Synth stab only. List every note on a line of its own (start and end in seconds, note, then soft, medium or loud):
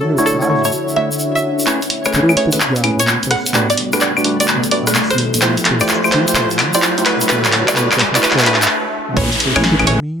0.18 0.38 A3 loud
0.18 0.38 D4 medium
0.18 0.38 E4 medium
0.18 0.38 F#4 medium
0.18 0.38 C#5 loud
0.42 0.48 A3 medium
0.42 0.48 D4 medium
0.42 0.48 E4 medium
0.42 0.48 F#4 medium
0.42 0.48 C#5 medium
0.50 0.63 A3 medium
0.50 0.63 D4 medium
0.50 0.63 E4 medium
0.50 0.63 F#4 medium
0.50 0.63 C#5 medium
0.65 0.72 A3 medium
0.65 0.72 D4 medium
0.65 0.72 E4 medium
0.96 1.09 A3 medium
0.96 1.09 D4 medium
0.96 1.09 E4 medium
0.96 1.09 F#4 medium
0.96 1.09 C#5 medium
1.67 1.80 A3 medium
1.67 1.80 C#4 medium
1.67 1.80 E4 medium
1.67 1.80 G#4 medium
1.67 1.80 B4 loud
2.06 2.25 A3 loud
2.06 2.25 C#4 medium
2.06 2.25 E4 medium
2.06 2.25 G#4 medium
2.06 2.25 B4 loud
2.29 2.36 A3 medium
2.29 2.36 C#4 medium
2.29 2.36 E4 medium
2.29 2.36 G#4 medium
2.29 2.36 B4 medium
2.37 2.50 A3 medium
2.37 2.50 C#4 medium
2.37 2.50 E4 medium
2.37 2.50 G#4 medium
2.37 2.50 B4 medium
2.53 2.59 A3 medium
2.53 2.59 C#4 medium
2.53 2.59 E4 medium
2.53 2.59 G#4 medium
2.53 2.59 B4 medium
2.84 3.02 A3 medium
2.84 3.02 C#4 medium
2.84 3.02 E4 medium
2.84 3.02 G#4 medium
2.84 3.02 B4 medium
3.54 3.67 A3 medium
3.54 3.67 D4 medium
3.54 3.67 F#4 medium
3.54 3.67 G4 medium
3.54 3.67 B4 loud
3.93 4.13 A3 loud
3.93 4.13 D4 medium
3.93 4.13 F#4 medium
3.93 4.13 G4 medium
3.93 4.13 B4 loud
4.17 4.23 A3 medium
4.17 4.23 D4 medium
4.17 4.23 F#4 medium
4.17 4.23 G4 medium
4.17 4.23 B4 medium
4.24 4.38 A3 medium
4.24 4.38 D4 medium
4.24 4.38 F#4 medium
4.24 4.38 G4 medium
4.24 4.38 B4 medium
4.40 4.47 A3 medium
4.40 4.47 D4 medium
4.40 4.47 F#4 medium
4.40 4.47 G4 medium
4.40 4.47 B4 medium
4.71 4.90 A3 medium
4.71 4.90 D4 medium
4.71 4.90 F#4 medium
4.71 4.90 G4 medium
4.71 4.90 B4 medium
5.42 5.55 A3 medium
5.42 5.55 E4 medium
5.42 5.55 F4 medium
5.42 5.55 G4 medium
5.42 5.55 C5 medium
5.81 6.01 A3 medium
5.81 6.01 E4 medium
5.81 6.01 F4 medium
5.81 6.01 G4 medium
5.81 6.01 C5 loud
6.04 6.11 A3 medium
6.04 6.11 E4 medium
6.04 6.11 F4 medium
6.04 6.11 G4 medium
6.04 6.11 C5 medium
6.12 6.25 A3 medium
6.12 6.25 E4 medium
6.12 6.25 F4 medium
6.12 6.25 G4 medium
6.28 6.34 A3 medium
6.28 6.34 E4 medium
6.28 6.34 F4 medium
6.28 6.34 G4 medium
6.28 6.34 C5 medium
6.35 6.49 A3 medium
6.35 6.49 E4 medium
6.35 6.49 F4 medium
6.35 6.49 G4 medium
6.35 6.49 C5 loud
6.75 6.94 A3 medium
6.75 6.94 E4 medium
6.75 6.94 F4 medium
6.75 6.94 G4 medium
6.75 6.94 C5 loud
6.98 7.04 A3 medium
6.98 7.04 E4 medium
6.98 7.04 F4 medium
6.98 7.04 G4 medium
6.98 7.04 C5 medium
7.06 7.19 A3 medium
7.06 7.19 E4 medium
7.06 7.19 F#4 medium
7.06 7.19 B4 medium
7.21 7.28 A3 medium
7.21 7.28 E4 medium
7.21 7.28 F#4 medium
7.21 7.28 B4 medium
7.29 7.42 A3 medium
7.29 7.42 E4 medium
7.29 7.42 F#4 medium
7.29 7.42 B4 loud
7.68 7.75 A3 loud
7.68 7.75 E4 medium
7.68 7.75 F#4 medium
7.68 7.75 B4 loud
7.76 7.89 A3 medium
7.76 7.89 E4 medium
7.76 7.89 F#4 medium
7.76 7.89 B4 loud
8.15 8.22 A3 loud
8.15 8.22 E4 medium
8.15 8.22 F#4 medium
8.15 8.22 B4 loud
8.23 8.36 A3 medium
8.23 8.36 E4 medium
8.23 8.36 F#4 medium
8.23 8.36 B4 loud
8.46 8.59 A3 medium
8.46 8.59 E4 medium
8.46 8.59 F#4 medium
8.46 8.59 B4 loud
9.17 9.30 A3 medium
9.17 9.30 C#4 medium
9.17 9.30 E4 medium
9.17 9.30 G#4 medium
9.17 9.30 B4 loud
9.56 9.76 A3 loud
9.56 9.76 C#4 medium
9.56 9.76 E4 medium
9.56 9.76 G#4 medium
9.56 9.76 B4 loud
9.79 9.86 A3 medium
9.79 9.86 C#4 medium
9.79 9.86 E4 medium
9.79 9.86 G#4 medium
9.79 9.86 B4 medium
9.87 10.00 A3 medium
9.87 10.00 C#4 medium
9.87 10.00 E4 medium
9.87 10.00 G#4 medium
9.87 10.00 B4 medium